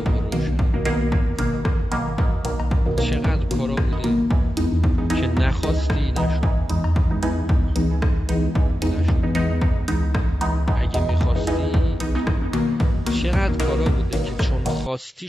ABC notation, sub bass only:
X:1
M:4/4
L:1/16
Q:"Swing 16ths" 1/4=113
K:C#dor
V:1 name="Sub bass" clef=bass
G,,, z B,,, B,,,6 z G,,,6- | G,,, z B,,, B,,,4 z G,,,6- G,,, z | C,, z E,, E,,6 z C,,6- | C,, z E,, E,,4 z C,,6- C,, z |
C,, z E,, E,,6 z C,,6- | C,, z E,, E,,4 z G,,, z B,,, z G,,, z3 | G,,, z B,,, B,,,6 z G,,,6 |]